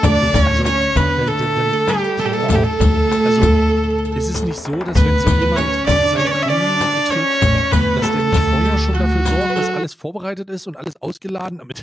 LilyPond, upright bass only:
\new Staff \with { instrumentName = "Upright bass" } { \clef bass \time 4/4 \tempo 4 = 97 d,8 d,4 d2 r8 | a,,16 r16 d,8 r8 d,2 r8 | d,8 d,4 d2 r8 | a,,16 r16 d,8 r8 d,2 r8 | }